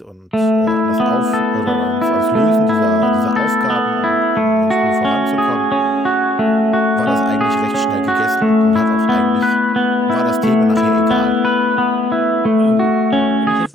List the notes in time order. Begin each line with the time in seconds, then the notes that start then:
0.33 A3
0.67 E4
1.00 B3
1.33 A4
1.67 B3
2.01 E4
2.35 A3
2.69 E4
3.03 B3
3.36 A4
3.70 B3
4.04 E4
4.37 A3
4.70 F#4
5.05 C#4
5.38 G#4
5.72 C#4
6.05 F#4
6.39 A3
6.73 F#4
7.07 C#4
7.41 G#4
7.74 C#4
8.08 F#4
8.42 A3
8.76 E4
9.09 B3
9.43 B4
9.76 B3
10.10 E4
10.43 A3
10.77 E4
11.11 B3
11.45 B4
11.78 B3
12.12 E4
12.45 A3
12.79 F#4
13.13 C#4
13.47 G#4